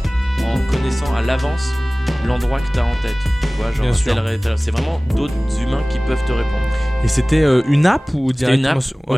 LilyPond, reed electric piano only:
\new Staff \with { instrumentName = "Reed electric piano" } { \clef bass \time 4/4 \key a \minor \tempo 4 = 89 r8 <c g b e'>16 <c g b g'>2.~ <c g b g'>16 | r2. r8 <c g a e'>8~ | <c g a e'>1 | }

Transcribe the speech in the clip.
en connaissant à l'avance l'endroit que tu as en tête, tu vois, genre c'est vraiment d'autres humains qui peuvent te répondre. Et c'était une app ou C'était une directement app.